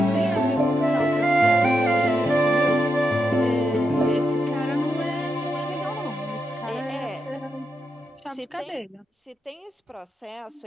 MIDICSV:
0, 0, Header, 1, 5, 480
1, 0, Start_track
1, 0, Key_signature, -1, "minor"
1, 0, Tempo, 421941
1, 651, Time_signature, 4, 2, 24, 8
1, 11805, End_track
2, 0, Start_track
2, 0, Title_t, "Flute"
2, 0, Program_c, 0, 73
2, 915, Note_on_c, 0, 76, 99
2, 1394, Note_on_c, 0, 77, 110
2, 1411, Note_off_c, 0, 76, 0
2, 1871, Note_on_c, 0, 79, 95
2, 1888, Note_off_c, 0, 77, 0
2, 2120, Note_on_c, 0, 77, 100
2, 2137, Note_off_c, 0, 79, 0
2, 2361, Note_on_c, 0, 76, 90
2, 2378, Note_off_c, 0, 77, 0
2, 2586, Note_off_c, 0, 76, 0
2, 2601, Note_on_c, 0, 74, 100
2, 3260, Note_off_c, 0, 74, 0
2, 3330, Note_on_c, 0, 74, 85
2, 3985, Note_off_c, 0, 74, 0
2, 11805, End_track
3, 0, Start_track
3, 0, Title_t, "Grand piano"
3, 0, Program_c, 1, 0
3, 0, Control_c, 1, 64, 127
3, 0, Note_on_c, 1, 61, 61
3, 0, Note_on_c, 1, 67, 56
3, 0, Note_on_c, 1, 69, 58
3, 0, Note_on_c, 1, 76, 68
3, 152, Note_off_c, 1, 76, 0
3, 169, Note_on_c, 1, 76, 57
3, 393, Note_off_c, 1, 76, 0
3, 404, Note_on_c, 1, 81, 54
3, 610, Note_on_c, 1, 60, 60
3, 617, Note_off_c, 1, 61, 0
3, 629, Note_off_c, 1, 67, 0
3, 630, Note_off_c, 1, 81, 0
3, 631, Note_on_c, 1, 65, 54
3, 635, Note_off_c, 1, 69, 0
3, 652, Note_on_c, 1, 69, 51
3, 664, Control_c, 1, 64, 0
3, 681, Note_on_c, 1, 74, 67
3, 838, Control_c, 1, 64, 127
3, 3705, Note_off_c, 1, 60, 0
3, 3716, Note_off_c, 1, 65, 0
3, 3726, Note_off_c, 1, 69, 0
3, 3741, Note_off_c, 1, 74, 0
3, 3753, Note_on_c, 1, 60, 37
3, 3767, Note_on_c, 1, 65, 34
3, 3778, Note_on_c, 1, 69, 36
3, 3790, Note_on_c, 1, 74, 40
3, 4408, Note_off_c, 1, 60, 0
3, 4425, Note_on_c, 1, 60, 62
3, 4452, Note_off_c, 1, 65, 0
3, 4469, Note_on_c, 1, 65, 54
3, 4495, Note_off_c, 1, 69, 0
3, 4501, Note_off_c, 1, 74, 0
3, 4505, Control_c, 1, 64, 0
3, 4513, Note_on_c, 1, 69, 59
3, 4563, Note_on_c, 1, 74, 65
3, 4735, Control_c, 1, 64, 127
3, 9084, Note_off_c, 1, 60, 0
3, 9128, Note_off_c, 1, 65, 0
3, 9172, Note_off_c, 1, 69, 0
3, 9222, Note_off_c, 1, 74, 0
3, 11191, Control_c, 1, 64, 0
3, 11805, End_track
4, 0, Start_track
4, 0, Title_t, "Violin section"
4, 0, Program_c, 2, 48
4, 0, Note_on_c, 2, 57, 70
4, 0, Note_on_c, 2, 67, 65
4, 0, Note_on_c, 2, 73, 74
4, 634, Note_off_c, 2, 67, 0
4, 638, Note_off_c, 2, 57, 0
4, 640, Note_off_c, 2, 73, 0
4, 648, Note_on_c, 2, 60, 72
4, 651, Note_on_c, 2, 65, 64
4, 658, Note_on_c, 2, 74, 79
4, 4451, Note_off_c, 2, 60, 0
4, 4453, Note_off_c, 2, 65, 0
4, 4456, Note_off_c, 2, 74, 0
4, 4486, Note_on_c, 2, 74, 78
4, 4489, Note_on_c, 2, 60, 70
4, 4492, Note_on_c, 2, 65, 65
4, 9145, Note_off_c, 2, 74, 0
4, 9148, Note_off_c, 2, 60, 0
4, 9151, Note_off_c, 2, 65, 0
4, 11805, End_track
5, 0, Start_track
5, 0, Title_t, "Nylon-string guitar"
5, 0, Program_c, 3, 24
5, 0, Note_on_c, 3, 45, 64
5, 0, Note_on_c, 3, 55, 66
5, 0, Note_on_c, 3, 61, 66
5, 0, Note_on_c, 3, 64, 78
5, 374, Note_off_c, 3, 55, 0
5, 376, Note_off_c, 3, 64, 0
5, 377, Note_off_c, 3, 61, 0
5, 405, Note_on_c, 3, 60, 66
5, 413, Note_on_c, 3, 65, 54
5, 414, Note_on_c, 3, 69, 74
5, 629, Note_off_c, 3, 45, 0
5, 646, Note_on_c, 3, 50, 74
5, 1090, Note_off_c, 3, 60, 0
5, 1093, Note_off_c, 3, 65, 0
5, 1094, Note_off_c, 3, 69, 0
5, 1126, Note_on_c, 3, 60, 53
5, 1134, Note_on_c, 3, 65, 58
5, 1137, Note_on_c, 3, 69, 64
5, 1584, Note_off_c, 3, 50, 0
5, 1603, Note_on_c, 3, 45, 66
5, 1811, Note_off_c, 3, 60, 0
5, 1813, Note_off_c, 3, 65, 0
5, 1815, Note_off_c, 3, 69, 0
5, 1844, Note_on_c, 3, 60, 75
5, 1850, Note_on_c, 3, 65, 66
5, 1856, Note_on_c, 3, 69, 79
5, 2289, Note_off_c, 3, 60, 0
5, 2291, Note_off_c, 3, 65, 0
5, 2295, Note_off_c, 3, 69, 0
5, 2312, Note_on_c, 3, 60, 62
5, 2320, Note_on_c, 3, 69, 58
5, 2321, Note_on_c, 3, 65, 61
5, 2524, Note_off_c, 3, 60, 0
5, 2526, Note_off_c, 3, 65, 0
5, 2527, Note_off_c, 3, 69, 0
5, 2543, Note_off_c, 3, 45, 0
5, 2560, Note_on_c, 3, 50, 68
5, 2566, Note_on_c, 3, 60, 61
5, 2570, Note_on_c, 3, 65, 64
5, 2571, Note_on_c, 3, 69, 69
5, 3009, Note_off_c, 3, 60, 0
5, 3010, Note_off_c, 3, 65, 0
5, 3012, Note_off_c, 3, 69, 0
5, 3041, Note_on_c, 3, 60, 58
5, 3048, Note_on_c, 3, 65, 61
5, 3054, Note_on_c, 3, 69, 66
5, 3503, Note_off_c, 3, 50, 0
5, 3530, Note_on_c, 3, 45, 63
5, 3728, Note_off_c, 3, 60, 0
5, 3731, Note_off_c, 3, 65, 0
5, 3734, Note_off_c, 3, 69, 0
5, 3771, Note_on_c, 3, 60, 68
5, 3777, Note_on_c, 3, 65, 62
5, 3781, Note_on_c, 3, 69, 71
5, 4213, Note_off_c, 3, 60, 0
5, 4216, Note_off_c, 3, 65, 0
5, 4217, Note_off_c, 3, 69, 0
5, 4248, Note_on_c, 3, 60, 60
5, 4252, Note_on_c, 3, 65, 57
5, 4259, Note_on_c, 3, 69, 67
5, 4434, Note_on_c, 3, 50, 59
5, 4467, Note_off_c, 3, 45, 0
5, 4491, Note_off_c, 3, 60, 0
5, 4505, Note_on_c, 3, 60, 67
5, 4540, Note_off_c, 3, 65, 0
5, 4554, Note_on_c, 3, 65, 76
5, 4596, Note_off_c, 3, 69, 0
5, 4610, Note_on_c, 3, 69, 71
5, 9138, Note_off_c, 3, 50, 0
5, 9210, Note_off_c, 3, 60, 0
5, 9258, Note_off_c, 3, 65, 0
5, 9314, Note_off_c, 3, 69, 0
5, 11805, End_track
0, 0, End_of_file